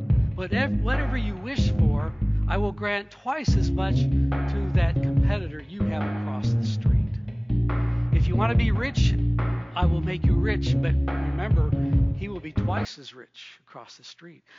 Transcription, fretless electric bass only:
0, 0, Header, 1, 2, 480
1, 0, Start_track
1, 0, Key_signature, -5, "major"
1, 0, Tempo, 845070
1, 57, Time_signature, 4, 2, 24, 8
1, 7299, End_track
2, 0, Start_track
2, 0, Title_t, "Fretless electric bass"
2, 0, Program_c, 0, 35
2, 296, Note_on_c, 0, 44, 87
2, 383, Note_off_c, 0, 44, 0
2, 417, Note_on_c, 0, 32, 79
2, 722, Note_off_c, 0, 32, 0
2, 898, Note_on_c, 0, 44, 96
2, 1017, Note_on_c, 0, 29, 85
2, 1025, Note_off_c, 0, 44, 0
2, 1103, Note_off_c, 0, 29, 0
2, 1256, Note_on_c, 0, 32, 78
2, 1497, Note_off_c, 0, 32, 0
2, 1977, Note_on_c, 0, 37, 99
2, 2217, Note_on_c, 0, 49, 86
2, 2225, Note_off_c, 0, 37, 0
2, 2303, Note_off_c, 0, 49, 0
2, 2338, Note_on_c, 0, 37, 78
2, 2642, Note_off_c, 0, 37, 0
2, 2817, Note_on_c, 0, 49, 95
2, 2903, Note_off_c, 0, 49, 0
2, 3296, Note_on_c, 0, 44, 98
2, 3601, Note_off_c, 0, 44, 0
2, 3656, Note_on_c, 0, 46, 81
2, 3777, Note_off_c, 0, 46, 0
2, 3777, Note_on_c, 0, 44, 83
2, 4137, Note_off_c, 0, 44, 0
2, 4137, Note_on_c, 0, 46, 90
2, 4223, Note_off_c, 0, 46, 0
2, 4258, Note_on_c, 0, 34, 80
2, 4562, Note_off_c, 0, 34, 0
2, 4738, Note_on_c, 0, 46, 97
2, 4856, Note_on_c, 0, 32, 90
2, 4864, Note_off_c, 0, 46, 0
2, 4942, Note_off_c, 0, 32, 0
2, 5096, Note_on_c, 0, 34, 80
2, 5402, Note_off_c, 0, 34, 0
2, 5577, Note_on_c, 0, 39, 98
2, 5663, Note_off_c, 0, 39, 0
2, 5816, Note_on_c, 0, 37, 99
2, 6057, Note_on_c, 0, 49, 90
2, 6066, Note_off_c, 0, 37, 0
2, 6143, Note_off_c, 0, 49, 0
2, 6178, Note_on_c, 0, 37, 80
2, 6482, Note_off_c, 0, 37, 0
2, 6659, Note_on_c, 0, 49, 102
2, 6743, Note_off_c, 0, 49, 0
2, 7140, Note_on_c, 0, 44, 102
2, 7299, Note_off_c, 0, 44, 0
2, 7299, End_track
0, 0, End_of_file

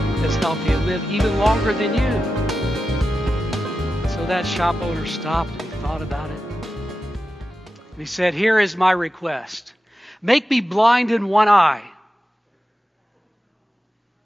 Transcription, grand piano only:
0, 0, Header, 1, 2, 480
1, 0, Start_track
1, 0, Tempo, 517241
1, 1833, Time_signature, 4, 2, 24, 8
1, 10782, End_track
2, 0, Start_track
2, 0, Title_t, "Grand piano"
2, 0, Program_c, 0, 0
2, 0, Control_c, 0, 64, 127
2, 0, Note_on_c, 0, 44, 67
2, 0, Note_on_c, 0, 61, 68
2, 0, Note_on_c, 0, 63, 62
2, 0, Note_on_c, 0, 67, 61
2, 0, Note_on_c, 0, 70, 66
2, 0, Note_on_c, 0, 75, 73
2, 357, Note_off_c, 0, 44, 0
2, 844, Note_off_c, 0, 61, 0
2, 847, Note_off_c, 0, 63, 0
2, 850, Note_off_c, 0, 67, 0
2, 852, Note_off_c, 0, 70, 0
2, 855, Note_off_c, 0, 75, 0
2, 1103, Note_on_c, 0, 61, 105
2, 1109, Note_on_c, 0, 63, 105
2, 1114, Note_on_c, 0, 67, 103
2, 1120, Note_on_c, 0, 70, 99
2, 1126, Note_on_c, 0, 75, 104
2, 1270, Note_off_c, 0, 61, 0
2, 1274, Note_off_c, 0, 63, 0
2, 1277, Note_off_c, 0, 67, 0
2, 1280, Note_off_c, 0, 70, 0
2, 1283, Note_off_c, 0, 75, 0
2, 1344, Note_on_c, 0, 61, 98
2, 1350, Note_on_c, 0, 63, 103
2, 1355, Note_on_c, 0, 67, 95
2, 1360, Note_on_c, 0, 70, 97
2, 1366, Note_on_c, 0, 75, 93
2, 1511, Note_off_c, 0, 61, 0
2, 1514, Note_off_c, 0, 63, 0
2, 1517, Note_off_c, 0, 67, 0
2, 1520, Note_off_c, 0, 70, 0
2, 1523, Note_off_c, 0, 75, 0
2, 1823, Note_on_c, 0, 60, 77
2, 1828, Note_on_c, 0, 63, 71
2, 1833, Note_on_c, 0, 65, 71
2, 1834, Note_on_c, 0, 44, 80
2, 1839, Note_on_c, 0, 68, 76
2, 1843, Control_c, 0, 64, 0
2, 1845, Note_on_c, 0, 75, 87
2, 1995, Control_c, 0, 64, 127
2, 2516, Note_off_c, 0, 44, 0
2, 3711, Note_off_c, 0, 60, 0
2, 3713, Note_off_c, 0, 63, 0
2, 3716, Note_off_c, 0, 65, 0
2, 3719, Note_off_c, 0, 68, 0
2, 3722, Note_off_c, 0, 75, 0
2, 3742, Note_on_c, 0, 58, 69
2, 3748, Note_on_c, 0, 62, 64
2, 3753, Note_on_c, 0, 65, 62
2, 3754, Note_on_c, 0, 44, 68
2, 3758, Note_on_c, 0, 56, 61
2, 3764, Note_on_c, 0, 74, 70
2, 3765, Control_c, 0, 64, 0
2, 3950, Control_c, 0, 64, 127
2, 4436, Note_off_c, 0, 44, 0
2, 5630, Note_off_c, 0, 58, 0
2, 5633, Note_off_c, 0, 62, 0
2, 5636, Note_off_c, 0, 65, 0
2, 5638, Note_off_c, 0, 56, 0
2, 5641, Note_off_c, 0, 74, 0
2, 5661, Note_on_c, 0, 56, 82
2, 5667, Note_on_c, 0, 61, 72
2, 5672, Note_on_c, 0, 44, 76
2, 5672, Note_on_c, 0, 63, 73
2, 5678, Note_on_c, 0, 65, 75
2, 5683, Note_on_c, 0, 73, 85
2, 5687, Control_c, 0, 64, 0
2, 5864, Control_c, 0, 64, 127
2, 6355, Note_off_c, 0, 44, 0
2, 7313, Note_off_c, 0, 56, 0
2, 7316, Note_off_c, 0, 61, 0
2, 7319, Note_off_c, 0, 63, 0
2, 7322, Note_off_c, 0, 65, 0
2, 7324, Note_off_c, 0, 73, 0
2, 7343, Note_on_c, 0, 58, 64
2, 7348, Note_on_c, 0, 61, 60
2, 7354, Note_on_c, 0, 44, 63
2, 7354, Note_on_c, 0, 63, 60
2, 7359, Note_on_c, 0, 67, 57
2, 7364, Control_c, 0, 64, 0
2, 7365, Note_on_c, 0, 73, 69
2, 7535, Control_c, 0, 64, 127
2, 8036, Note_off_c, 0, 44, 0
2, 9231, Note_off_c, 0, 58, 0
2, 9233, Note_off_c, 0, 61, 0
2, 9236, Note_off_c, 0, 63, 0
2, 9239, Note_off_c, 0, 67, 0
2, 9242, Note_off_c, 0, 73, 0
2, 9525, Control_c, 0, 64, 0
2, 10782, End_track
0, 0, End_of_file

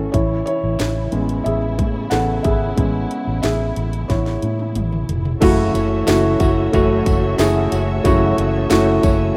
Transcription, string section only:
0, 0, Header, 1, 2, 480
1, 0, Start_track
1, 0, Key_signature, 3, "minor"
1, 0, Tempo, 658617
1, 102, Time_signature, 4, 2, 24, 8
1, 6824, End_track
2, 0, Start_track
2, 0, Title_t, "String section"
2, 0, Program_c, 0, 48
2, 0, Note_on_c, 0, 52, 59
2, 0, Note_on_c, 0, 61, 57
2, 0, Note_on_c, 0, 66, 65
2, 73, Note_off_c, 0, 61, 0
2, 73, Note_off_c, 0, 66, 0
2, 98, Note_on_c, 0, 64, 72
2, 99, Note_on_c, 0, 49, 67
2, 3915, Note_off_c, 0, 64, 0
2, 3916, Note_off_c, 0, 49, 0
2, 3917, Note_off_c, 0, 52, 0
2, 3946, Note_on_c, 0, 73, 65
2, 3946, Note_on_c, 0, 76, 68
2, 3947, Note_on_c, 0, 66, 76
2, 6824, Note_off_c, 0, 66, 0
2, 6824, Note_off_c, 0, 73, 0
2, 6824, Note_off_c, 0, 76, 0
2, 6824, End_track
0, 0, End_of_file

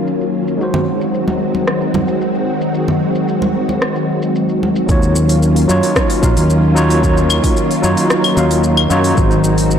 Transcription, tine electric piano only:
0, 0, Header, 1, 2, 480
1, 0, Start_track
1, 0, Tempo, 535714
1, 543, Time_signature, 4, 2, 24, 8
1, 8768, End_track
2, 0, Start_track
2, 0, Title_t, "Tine electric piano"
2, 0, Program_c, 0, 4
2, 0, Control_c, 0, 64, 127
2, 0, Note_on_c, 0, 54, 59
2, 0, Note_on_c, 0, 63, 57
2, 0, Note_on_c, 0, 65, 58
2, 0, Note_on_c, 0, 73, 69
2, 501, Note_off_c, 0, 54, 0
2, 510, Note_off_c, 0, 63, 0
2, 514, Note_on_c, 0, 56, 64
2, 519, Note_off_c, 0, 65, 0
2, 527, Note_off_c, 0, 73, 0
2, 532, Note_on_c, 0, 63, 56
2, 549, Note_on_c, 0, 66, 59
2, 554, Control_c, 0, 64, 0
2, 565, Note_on_c, 0, 72, 67
2, 737, Control_c, 0, 64, 127
2, 4340, Note_off_c, 0, 56, 0
2, 4349, Note_off_c, 0, 63, 0
2, 4355, Note_on_c, 0, 54, 71
2, 4358, Note_off_c, 0, 66, 0
2, 4365, Note_off_c, 0, 72, 0
2, 4370, Note_on_c, 0, 63, 59
2, 4387, Note_on_c, 0, 65, 62
2, 4392, Control_c, 0, 64, 0
2, 4403, Note_on_c, 0, 73, 81
2, 4564, Control_c, 0, 64, 127
2, 5061, Note_off_c, 0, 54, 0
2, 5068, Note_off_c, 0, 63, 0
2, 5077, Note_off_c, 0, 65, 0
2, 5085, Note_off_c, 0, 73, 0
2, 5087, Note_on_c, 0, 54, 96
2, 5095, Note_on_c, 0, 63, 86
2, 5102, Note_on_c, 0, 65, 86
2, 5113, Note_on_c, 0, 73, 106
2, 5546, Note_off_c, 0, 54, 0
2, 5551, Note_off_c, 0, 63, 0
2, 5554, Note_off_c, 0, 65, 0
2, 5560, Note_off_c, 0, 73, 0
2, 5568, Note_on_c, 0, 54, 74
2, 5576, Note_on_c, 0, 63, 70
2, 5585, Note_on_c, 0, 65, 68
2, 5594, Note_on_c, 0, 77, 83
2, 6027, Note_off_c, 0, 54, 0
2, 6031, Note_off_c, 0, 63, 0
2, 6036, Note_off_c, 0, 65, 0
2, 6040, Note_off_c, 0, 77, 0
2, 6048, Note_on_c, 0, 54, 100
2, 6056, Note_on_c, 0, 63, 92
2, 6065, Note_on_c, 0, 65, 86
2, 6074, Note_on_c, 0, 73, 110
2, 6262, Note_off_c, 0, 54, 0
2, 6271, Note_off_c, 0, 63, 0
2, 6273, Note_on_c, 0, 54, 68
2, 6276, Note_off_c, 0, 65, 0
2, 6280, Note_off_c, 0, 73, 0
2, 6291, Note_on_c, 0, 63, 66
2, 6308, Note_on_c, 0, 65, 62
2, 6326, Note_on_c, 0, 73, 71
2, 6979, Note_off_c, 0, 54, 0
2, 6989, Note_off_c, 0, 63, 0
2, 6997, Note_off_c, 0, 65, 0
2, 7006, Note_off_c, 0, 73, 0
2, 7006, Note_on_c, 0, 54, 94
2, 7014, Note_on_c, 0, 63, 92
2, 7023, Note_on_c, 0, 65, 85
2, 7031, Note_on_c, 0, 73, 106
2, 7466, Note_off_c, 0, 54, 0
2, 7470, Note_off_c, 0, 63, 0
2, 7474, Note_off_c, 0, 65, 0
2, 7479, Note_off_c, 0, 73, 0
2, 7484, Note_on_c, 0, 54, 81
2, 7494, Note_on_c, 0, 63, 72
2, 7503, Note_on_c, 0, 65, 70
2, 7511, Note_on_c, 0, 77, 84
2, 7945, Note_off_c, 0, 54, 0
2, 7950, Note_off_c, 0, 63, 0
2, 7955, Note_off_c, 0, 65, 0
2, 7959, Note_off_c, 0, 77, 0
2, 7967, Note_on_c, 0, 54, 101
2, 7974, Note_on_c, 0, 63, 89
2, 7983, Note_on_c, 0, 65, 92
2, 7991, Note_on_c, 0, 73, 106
2, 8187, Note_off_c, 0, 54, 0
2, 8190, Note_off_c, 0, 63, 0
2, 8194, Note_on_c, 0, 56, 72
2, 8195, Note_off_c, 0, 65, 0
2, 8199, Note_off_c, 0, 73, 0
2, 8210, Note_on_c, 0, 63, 67
2, 8227, Note_on_c, 0, 66, 67
2, 8234, Control_c, 0, 64, 0
2, 8243, Note_on_c, 0, 72, 77
2, 8402, Control_c, 0, 64, 127
2, 8768, Note_off_c, 0, 56, 0
2, 8768, Note_off_c, 0, 63, 0
2, 8768, Note_off_c, 0, 66, 0
2, 8768, Note_off_c, 0, 72, 0
2, 8768, End_track
0, 0, End_of_file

